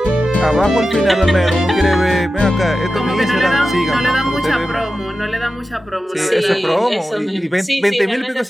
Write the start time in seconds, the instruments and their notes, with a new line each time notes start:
0.04 upright bass B1, steel-string acoustic guitar B2 F3 A3 D4 A4, clarinet A4, violin D5
0.25 violin C5
0.34 steel-string acoustic guitar B2 F3 A3 D4 A4
0.51 steel-string acoustic guitar A3 D4 A4, violin D5
0.62 upright bass D2, steel-string acoustic guitar D3 F3 C4 D4 A4, clarinet G4, violin E5
0.82 violin F5
0.93 steel-string acoustic guitar D3 F3 C4 D4 A4, violin D5
1.12 violin E5
1.21 upright bass F2, steel-string acoustic guitar F3 C4 D#4 A4, clarinet F4, violin D5
1.42 violin D#5
1.51 steel-string acoustic guitar F3 C4 D#4 A4, violin F5
1.67 steel-string acoustic guitar C4 D#4 A4, violin G5
1.79 upright bass E2, steel-string acoustic guitar E3 B3 D4 G#4, clarinet E4, violin G#5
2.09 steel-string acoustic guitar E3 B3 D4 G#4, clarinet D4
2.38 upright bass A1, steel-string acoustic guitar A2 E3 G3 C4 E4 A4, clarinet C4, violin C6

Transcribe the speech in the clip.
Abajo al final al menos uno quiere ver, ven acá, esto es mi que no le Instagram, no le dan para mucha promo, no le dan mucha promo. Sí, eso es promo. eso y- y mismo. 20 Sí, sí, 20 mil pico sí.